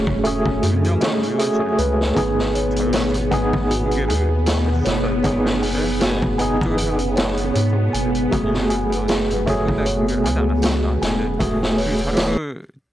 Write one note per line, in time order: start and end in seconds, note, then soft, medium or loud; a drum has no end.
0.00 0.62 E1 medium
0.00 0.20 A3 medium
0.00 2.18 C#4 medium
0.00 0.20 F#4 medium
0.00 0.21 G#4 medium
0.00 0.21 C#5 loud
0.07 kick loud
0.24 1.36 A3 loud
0.24 1.36 F#4 medium
0.24 1.37 G#4 loud
0.24 0.61 G#5 medium
0.24 closed hi-hat medium
0.46 kick medium
0.63 0.97 F#2 medium
0.63 0.99 F#4 medium
0.63 closed hi-hat medium
0.84 closed hi-hat soft
1.01 1.24 D#5 medium
1.01 snare loud
1.01 closed hi-hat medium
1.23 closed hi-hat soft
1.39 1.55 A3 medium
1.39 1.56 F#4 medium
1.39 1.76 G#4 medium
1.39 1.56 G#4 loud
1.39 closed hi-hat medium
1.59 2.12 A3 medium
1.59 2.12 F#4 medium
1.59 2.12 G#4 medium
1.78 2.12 C#2 medium
1.78 2.13 B4 medium
1.78 closed hi-hat medium
2.01 snare soft
2.15 4.10 G#1 medium
2.15 3.27 B3 medium
2.15 12.38 B3 medium
2.15 3.28 D#4 medium
2.15 2.53 G#4 loud
2.15 3.28 G#4 medium
2.15 kick loud
2.15 closed hi-hat medium
2.39 snare soft
2.55 2.90 C#5 loud
2.55 closed hi-hat medium
2.76 closed hi-hat soft
2.93 3.28 C#5 loud
2.93 snare loud
2.93 closed hi-hat medium
2.93 tambourine medium
3.14 closed hi-hat soft
3.31 5.19 B3 loud
3.31 5.20 D#4 medium
3.31 5.21 G#4 loud
3.31 3.68 G#5 medium
3.31 kick medium
3.31 closed hi-hat medium
3.53 kick loud
3.70 4.07 F#4 medium
3.70 closed hi-hat medium
3.91 closed hi-hat soft
4.08 4.82 D#2 medium
4.08 4.45 G#5 medium
4.08 closed hi-hat medium
4.46 4.83 G#4 loud
4.46 snare loud
4.46 closed hi-hat medium
4.46 tambourine medium
4.85 7.52 F#1 medium
4.85 5.20 C#5 loud
4.85 snare medium
4.85 closed hi-hat medium
5.23 6.35 B3 medium
5.23 6.36 D#4 medium
5.23 6.36 G#4 medium
5.23 5.58 C#5 loud
5.23 kick loud
5.23 closed hi-hat loud
5.46 snare medium
5.62 5.99 G#5 medium
5.62 open hi-hat medium
6.00 6.37 F#4 medium
6.00 snare loud
6.00 closed hi-hat medium
6.00 tambourine medium
6.22 kick loud
6.38 8.27 B3 loud
6.38 8.28 D#4 medium
6.38 8.29 G#4 loud
6.38 6.76 G#5 medium
6.38 closed hi-hat medium
6.61 kick loud
6.77 7.14 G#4 loud
6.77 closed hi-hat medium
6.99 closed hi-hat soft
7.16 7.51 C#5 loud
7.16 snare loud
7.16 closed hi-hat medium
7.37 closed hi-hat soft
7.54 7.89 G#2 medium
7.54 7.89 C#5 loud
7.54 closed hi-hat medium
7.54 tambourine medium
7.93 8.28 F#1 medium
7.93 8.30 G#5 medium
7.93 closed hi-hat medium
8.15 closed hi-hat soft
8.31 10.26 F#1 medium
8.31 9.43 A3 medium
8.31 8.68 F#4 medium
8.31 9.44 F#4 medium
8.31 9.44 G#4 loud
8.31 kick loud
8.31 closed hi-hat medium
8.54 snare soft
8.70 9.07 G#5 medium
8.70 closed hi-hat medium
8.92 closed hi-hat soft
9.08 9.45 G#4 loud
9.08 snare loud
9.08 closed hi-hat medium
9.08 tambourine medium
9.31 closed hi-hat soft
9.46 11.35 A3 loud
9.46 11.36 F#4 medium
9.46 11.36 G#4 loud
9.46 9.82 C#5 medium
9.46 kick medium
9.46 closed hi-hat medium
9.68 kick loud
9.85 10.21 C#5 loud
9.85 closed hi-hat medium
10.08 closed hi-hat soft
10.24 10.98 C#2 medium
10.24 10.61 G#5 medium
10.24 closed hi-hat medium
10.62 10.99 F#4 medium
10.62 snare loud
10.62 closed hi-hat medium
10.62 tambourine medium
11.02 12.38 E1 medium
11.02 11.38 G#5 medium
11.02 snare medium
11.02 closed hi-hat medium
11.39 12.38 A3 medium
11.39 12.38 F#4 medium
11.39 11.76 G#4 loud
11.39 12.38 G#4 medium
11.39 kick loud
11.39 closed hi-hat medium
11.63 snare medium
11.77 12.13 C#5 loud
11.77 open hi-hat medium
12.16 12.38 C#5 loud
12.16 snare loud
12.16 closed hi-hat medium
12.16 tambourine medium